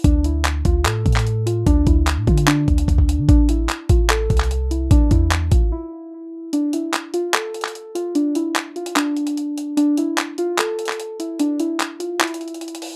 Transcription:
0.04 D2 D4, kick, closed hi-hat
0.24 E4, closed hi-hat
0.45 clap, closed hi-hat
0.65 D2 F4, kick, closed hi-hat
0.85 A2 A4, clap, closed hi-hat
1.06 A2, kick, closed hi-hat
1.12 clap, closed hi-hat
1.19 closed hi-hat
1.27 closed hi-hat
1.46 F4, closed hi-hat
1.66 D2 D4, kick, closed hi-hat
1.87 D2 E4, kick, closed hi-hat
2.07 clap, closed hi-hat
2.17 A2
2.27 D3 F4, kick, closed hi-hat
2.38 closed hi-hat
2.47 D4, clap, closed hi-hat
2.68 D2, kick, closed hi-hat
2.78 closed hi-hat
2.88 D2, kick, closed hi-hat
2.98 kick
3.09 closed hi-hat
3.19 D3
3.28 A1 D4, kick, closed hi-hat
3.49 E4, closed hi-hat
3.69 clap, closed hi-hat
3.89 A1 F4, kick, closed hi-hat
4.10 A4, clap, closed hi-hat
4.30 C2, kick, closed hi-hat
4.37 clap, closed hi-hat
4.44 closed hi-hat
4.51 closed hi-hat
4.71 E4, closed hi-hat
4.91 A1 D4, kick, closed hi-hat
5.11 E2 E4, kick, closed hi-hat
5.31 clap, closed hi-hat
5.51 A1 F4, kick, closed hi-hat
5.72 E4
6.53 D4, closed hi-hat
6.73 E4, closed hi-hat
6.94 clap, closed hi-hat
7.14 F4, closed hi-hat
7.34 A4, clap, closed hi-hat
7.54 closed hi-hat
7.61 clap, closed hi-hat
7.68 closed hi-hat
7.75 closed hi-hat
7.95 F4, closed hi-hat
8.15 D4, closed hi-hat
8.35 E4, closed hi-hat
8.56 clap, closed hi-hat
8.76 F4, closed hi-hat
8.86 closed hi-hat
8.96 D4, clap, closed hi-hat
9.17 closed hi-hat
9.27 closed hi-hat
9.37 closed hi-hat
9.58 closed hi-hat
9.77 D4, closed hi-hat
9.97 E4, closed hi-hat
10.18 clap, closed hi-hat
10.38 F4, closed hi-hat
10.58 A4, clap, closed hi-hat
10.79 closed hi-hat
10.85 clap, closed hi-hat
10.92 closed hi-hat
11.00 closed hi-hat
11.19 E4, closed hi-hat
11.39 D4, closed hi-hat
11.60 E4, closed hi-hat
11.80 clap, closed hi-hat
12.00 F4, closed hi-hat
12.21 E4, clap, closed hi-hat
12.27 closed hi-hat
12.34 closed hi-hat
12.41 closed hi-hat
12.48 closed hi-hat
12.54 closed hi-hat
12.61 closed hi-hat
12.68 closed hi-hat
12.75 closed hi-hat
12.82 open hi-hat

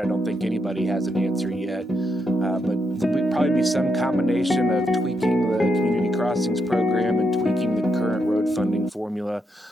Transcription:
0.03 F#3 B3 D#4
0.41 F#3 B3 D#4
0.77 F#3 B3 D#4
1.15 F#3 B3 D#4
1.52 B3 D#4
1.89 F#3 B3 D#4
2.26 F#3 B3 D#4
2.63 F#3 B3 D#4
3.02 F#3 B3 D#4
3.38 F#3 B3 D#4
3.75 F#3 B3 D#4
4.13 F#3 B3 D#4
4.18 C#4
4.49 F#3 B3 D#4 F#4
4.88 F#3 B3 D#4 F#4
5.23 F#3 B3 D#4 A4
5.60 F#3 B3 D#4 G#4
5.98 F#3 B3 D#4
6.35 F#3 B3 D#4
6.72 F#3 B3 D#4 F#4
7.08 F#3 B3 D#4
7.46 F#3 B3 D#4
7.83 F#3 B3 D#4
8.20 B3 D#4
8.57 F#3 B3 D#4

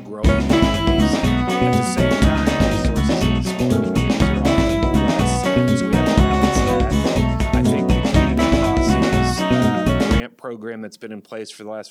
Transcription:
0.23 C#2 E3 F#3 B3 D#4 E4, muted clean electric guitar stroke, kick, closed hi-hat, low conga, shekere
0.28 C#4
0.39 snare, claves, shekere
0.49 C#3 E3 B3 D#4 E4 F#4, snare, closed hi-hat, high conga, shekere
0.53 E4
0.62 G#1, kick, snare, closed hi-hat, shekere
0.74 E3, closed hi-hat, claves, shekere
0.87 D#3 F#3 B3 D#4 E4, kick, shekere
0.98 C#2 E3 B3 D#4 F#4, closed hi-hat, high conga, shekere
1.12 E3, snare, low conga, shekere
1.23 B1 F#3 G#3 A3 B3 D#4 F#4, closed hi-hat, claves, shekere
1.38 shekere
1.47 F#3 A3 B3 C#4 D#4 F#4, muted clean electric guitar stroke, snare, closed hi-hat, shekere
1.51 B3
1.61 B2, claves, shekere
1.72 G#3, closed hi-hat, high conga, shekere
1.86 F#3, shekere
1.97 B1 F#3 A3 C#4 D#4 F#4, closed hi-hat, high conga, low conga, claves, shekere
2.10 G#3, snare, closed hi-hat, high conga, shekere
2.22 C#2 E3 B3 D#4 F#4, muted clean electric guitar stroke, kick, closed hi-hat, low conga, shekere
2.35 snare, claves, shekere
2.46 C#3 E3 B3 D#4 F#4, snare, closed hi-hat, high conga, shekere
2.60 G#1 E3 F#3 B3 D#4, kick, snare, closed hi-hat, shekere
2.71 E3, snare, closed hi-hat, claves, shekere
2.85 D#3, kick, high conga, shekere
2.96 C#2 E3 B3 F#4, closed hi-hat, high conga, shekere
3.09 E3 F#3 B3 D#4, snare, low conga, shekere
3.21 B1 F#3 G#3 A3 D#4 F#4, closed hi-hat, claves, shekere
3.35 shekere
3.45 F#3 A3 D#4, muted clean electric guitar stroke, snare, closed hi-hat, shekere
3.59 B2, snare, closed hi-hat, claves, shekere
3.70 D#3 F#3 G#3 A3 C#4, closed hi-hat, high conga, shekere
3.84 F#3, high conga, shekere
3.95 B1 F#3 D#4 F#4, closed hi-hat, high conga, low conga, claves, shekere
4.08 G#3, snare, shekere
4.19 C#2 E3 F#3 B3 C#4 D#4 F#4, kick, closed hi-hat, low conga, shekere
4.23 C#4
4.34 claves, shekere
4.45 C#3 E3 B3 D#4 E4 F#4, snare, closed hi-hat, high conga, shekere
4.58 G#1, kick, snare, closed hi-hat, shekere
4.69 E3, closed hi-hat, claves, shekere
4.83 D#3 E3 F#3 B3 D#4, kick, shekere
4.94 C#2 E3 B3 D#4 F#4, closed hi-hat, high conga, shekere
5.07 muted clean electric guitar stroke, snare, low conga, shekere
5.18 B1 F#3 G#3 A3 B3 F#4, muted clean electric guitar stroke, closed hi-hat, claves, shekere
5.33 shekere
5.43 D#3 F#3 A3 C#4 D#4 F#4, snare, closed hi-hat, shekere
5.56 B2, claves, shekere
5.68 G#3, closed hi-hat, high conga, shekere
5.81 F#3, high conga, shekere
5.92 B1 D#3 F#3 A3 B3 D#4 F#4, closed hi-hat, high conga, low conga, claves, shekere
6.06 G#3, snare, closed hi-hat, high conga, shekere
6.17 C#2 E3 B3 D#4 F#4, kick, closed hi-hat, low conga, shekere
6.30 snare, claves, shekere
6.42 C#3 E3 B3 D#4 F#4, snare, closed hi-hat, high conga, shekere
6.55 G#1 E3 F#3 B3 D#4, kick, snare, closed hi-hat, shekere
6.65 E3 B3, closed hi-hat, claves, shekere
6.80 D#3, kick, shekere
6.90 C#2 E3 G#3 B3 D#4 F#4, open hi-hat, high conga, shekere
7.03 E3 F#3 B3 D#4, snare, shekere
7.15 B1 F#3 G#3 A3 D#4, muted clean electric guitar stroke, closed hi-hat, claves, shekere
7.29 shekere
7.39 F#3 A3 D#4, kick, closed hi-hat, shekere
7.52 B2, kick, closed hi-hat, claves, shekere
7.64 F#3 G#3 A3 B3 C#4 D#4, closed hi-hat, high conga, shekere
7.78 F#3, high conga, shekere
7.89 B1 F#3 A3 D#4 F#4, kick, closed hi-hat, high conga, low conga, claves, shekere
8.03 G#3, snare, shekere
8.13 C#2 E3 F#3 B3 D#4 E4 F#4, kick, snare, closed hi-hat, low conga, shekere
8.27 claves, shekere
8.37 C#3 E3 B3 D#4 E4 F#4, snare, closed hi-hat, high conga, shekere
8.52 G#1, kick, snare, closed hi-hat, shekere
8.63 E3, closed hi-hat, claves, shekere
8.77 D#3 F#3 B3 D#4 E4, kick, shekere
8.87 C#2 E3 B3 D#4 F#4, closed hi-hat, high conga, shekere
9.00 E3, snare, low conga, shekere
9.12 B1 F#3 G#3 A3 D#4 F#4, closed hi-hat, claves, shekere
9.27 shekere
9.37 F#3 A3 C#4 D#4 F#4, closed hi-hat, shekere
9.41 D#4
9.50 B2, snare, claves, shekere
9.61 G#3, closed hi-hat, high conga, shekere
9.75 F#3, shekere
9.86 B1 F#3 A3 C#4 D#4 F#4, muted clean electric guitar stroke, closed hi-hat, high conga, low conga, claves, shekere
9.99 G#3, snare, closed hi-hat, shekere
10.10 C#2 E3 B3 D#4 F#4, kick, snare, closed hi-hat, low conga, shekere

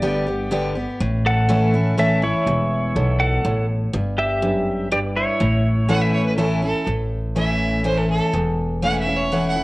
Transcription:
Already playing: G1 G2 G4 D5
0.02 D3 G3 B3 G4 B4 D5
0.26 B3 G4
0.51 D3 G3 B3 G4 B4 D5
0.75 B3 G4
1.00 A1 A2
1.26 A4 F#5
1.49 E3 A3 C#4 E4 A4 C#5
1.74 C#4 E4
1.97 E3 A3 C#4 E4 A4 C#5 E5
2.22 C#4 E4 C#5
2.47 E1 E2
2.96 B1 B2 E4 A4 C#5
3.20 A4 F#5
3.45 A1 A2 E4 A4 C#5
3.93 G1 G2
4.18 G4 E5
4.42 F#2 D4 G4 B4
4.92 G2 D4 G4 B4 D5
5.16 E4 C#5
5.40 A1 A2
5.88 E3 A3 C#4 E4 A4 C#5 F#5
5.96 B4
6.01 E5
6.14 C#5
6.26 B4
6.38 E3 A3 C#4 E4 A4 C#5
6.62 C#4 E4 A4
6.87 A1 A2
7.35 E3 A3 C#4 E4 A4 C#5 E5
7.84 E3 A3 C#4 E4 A4 C5 C#5
7.98 A4
8.10 A4
8.34 E1 E2
8.82 E3 A3 C#4 E4 A4 C#5 F#5
9.00 E5
9.07 C#4 E4
9.16 C#5
9.32 E3 A3 C#4 E4 A4 C#5 F#5
9.48 F#5
9.56 C#4 E4

